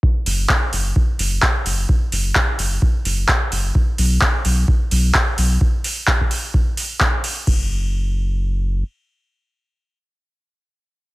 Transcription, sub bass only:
X:1
M:4/4
L:1/8
Q:"Swing 16ths" 1/4=129
K:Bdor
V:1 name="Sub bass" clef=bass
z F,,, z F,,, z F,,, z F,,, | z F,,, z F,,, z F,,, z F,,, | z B,,, z B,,, z B,,, z B,,, | z8 |
F,,,6 z2 | z8 |]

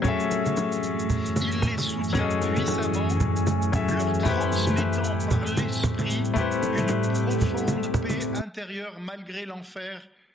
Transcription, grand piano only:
X:1
M:4/4
L:1/8
Q:"Swing 16ths" 1/4=114
K:F#dor
V:1 name="Grand piano"
[F,CGAe]8 | [F,CGAd]6 [F,CGAe]2 | [A,E=GB=c]8 | [A,E=GB=c]8 |]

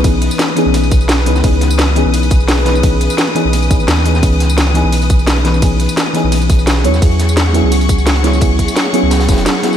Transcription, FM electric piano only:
X:1
M:4/4
L:1/8
Q:"Swing 16ths" 1/4=172
K:C#m
V:1 name="FM electric piano"
[E,B,CDG]3 [E,B,CDG]4 [E,B,CDB] | [E,B,CDG]3 [E,B,CDG]4 [E,B,CDB] | [E,B,CDG]3 [E,B,CDG]2 [E,B,CDG]2 [E,B,CDG] | [E,B,CDG]3 [E,B,CDG]4 [E,B,CDB] |
[E,B,CDG]3 [E,B,CDG]4 [F,B,CEc] | [F,B,CEG]3 [F,B,CEG]4 [F,B,CEc] | [F,B,CEG]3 [F,B,CEG]2 [F,B,CEG]2 [F,B,CEG] |]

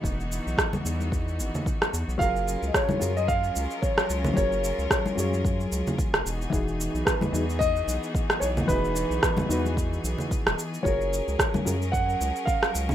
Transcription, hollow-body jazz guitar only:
X:1
M:4/4
L:1/8
Q:"Swing 16ths" 1/4=111
K:F#
V:1 name="Hollow-body jazz guitar"
z8 | [F,EGA]3 [F,EGA] z4 | [F,EGA]3 [F,EGc]4 z | [=E,DFG]3 [E,DFG] z4 |
[=E,DFG]3 [E,DFB]4- [E,DFB] | [F,EGA]3 [F,EGA] z4 |]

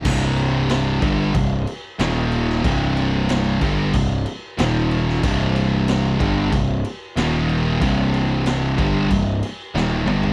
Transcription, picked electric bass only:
X:1
M:4/4
L:1/8
Q:1/4=93
K:Cm
V:1 name="Picked electric bass" clef=bass
C,,,3 G,,, C,,, z E,,,2 | C,,,3 G,,, C,,, z E,,,2 | C,,,3 G,,, C,,, z E,,,2 | C,,,3 G,,, C,,, z E,,, G,,, |]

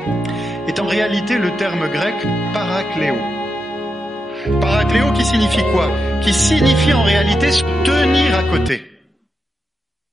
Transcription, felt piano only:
X:1
M:3/4
L:1/8
Q:1/4=84
K:Bbm
V:1 name="Felt piano"
z6 | z6 | A3 e z2 | c2 B4 |]
V:2 name="Felt piano" clef=bass
B,,,2 [A,Fd]4 | B,,,2 [A,Fd]4 | (3D,, A,, A, (3F d A (3d A, A,, | (3E,, B,, G, (3f B G (3B G, B,, |]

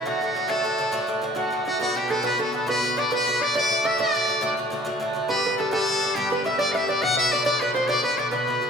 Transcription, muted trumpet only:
X:1
M:12/8
L:1/16
Q:3/8=138
K:Dmix
V:1 name="Muted trumpet"
F6 A8 z4 F4 F2 | F2 G2 A2 B2 A2 A2 B4 d2 B4 d2 | d4 e2 d8 z8 z2 | B4 A2 A6 G2 B2 e2 d3/2 f/2 e2 d2 |
f2 e2 d2 d2 B2 c2 d2 B2 d2 B6 |]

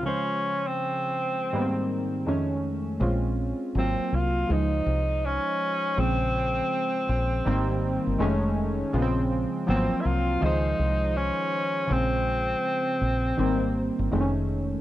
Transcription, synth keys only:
X:1
M:4/4
L:1/8
Q:"Swing 16ths" 1/4=81
K:Bbdor
V:1 name="Synth keys" clef=bass
[D,F,A,c]4 [A,,E,G,B,_C=C]2 [F,,E,^G,=A,^C]2 | [A,CDF]2 [_G,B,CF]2 [=E,F,A,_Ec]4 | [D,F,A,C]4 [E,G,B,C]2 [E,^G,=A,^C]2 | [D,F,A,_C=C]2 [F,_G,B,_C=C]2 [E,F,A,c]4 |
[D,F,A,C]4 [E,G,B,C]2 [E,^G,=A,C^C]2 |]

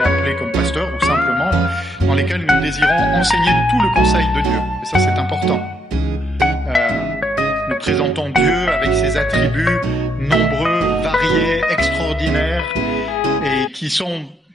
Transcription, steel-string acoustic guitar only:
X:1
M:4/4
L:1/8
Q:"Swing" 1/4=123
K:C#m
V:1 name="Steel-string acoustic guitar"
[^E,G,C^EB] z [E,G,CEB] z [E,G,CEB] z [E,G,CEB] z | [C,E,^A,CF] z [C,E,A,CF] z [C,E,A,CF] z [C,E,A,CF] z | [B,,F,A,DF] z [B,,F,A,DF] z [B,,F,A,DF] z [B,,F,A,DF] z | [C,E,DG] z [C,E,DG] z [C,E,DG] z [C,E,DG] z |
[C,E,^A,CF] z [C,E,A,CF] z [C,E,A,CF] z [C,E,A,CF] z | [B,,F,A,DF] z [B,,F,A,DF] z [B,,F,A,DF] z [B,,F,A,DF] z | [C,G,B,EG] z [C,G,B,EG] z [C,G,B,EG] z [C,G,B,EG] z |]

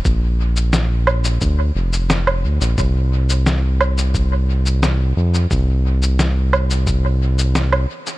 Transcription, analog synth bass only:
X:1
M:4/4
L:1/16
Q:1/4=88
K:Bb
V:1 name="Analog synth bass" clef=bass
B,,,8 D,,2 F,,,4 D,, B,,, | C,,12- C,,2 F,,2 | C,,12- C,,2 z2 |]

